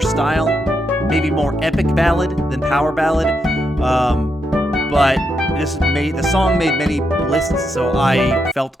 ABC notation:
X:1
M:4/4
L:1/16
Q:1/4=140
K:D
V:1 name="Steel pan"
A4 e2 d2 c2 f4 z2 | z8 d6 e2 | f4 z6 d2 f2 e2 | a2 g4 f4 g2 e2 f2- |
f2 d2 e2 c2 B2 z2 (3d2 e2 f2 |]
V:2 name="Steel pan"
z [CEG] z [CEG] [CEF] z [CEG]2 z [CEG] [CEF] z [CEG] z [CEA]2 | z [DFA] z [DFB] [DFA] z [DFA]2 z [DFA] [DFA] z [DFA] z [DFA]2 | z [DFA] z [DFA] [DFB] z [DFA]2 z [DFA] [DFB] z [DFA] z [DFA]2 | z [EGB] z [EGB] [EGd] z [EGB]2 z [EGB] [EGB] z [EGc] z [EGB]2 |
z [EGB] z [EGB] [EGB] z [EGB]2 z [EGc] [EGB] z [EGB] z [EGB]2 |]
V:3 name="Upright bass" clef=bass
A,,,3 A,,,3 A,,,4 E,,3 A,,,2 z | D,,3 D,,3 D,,4 A,,,3 D,,2 z | D,,3 D,,3 D,,4 C,,2 D,,2 E,,2 | E,,3 E,,3 E,,4 B,,,3 E,,2 z |
E,,3 E,,3 E,,4 B,,,3 E,,2 z |]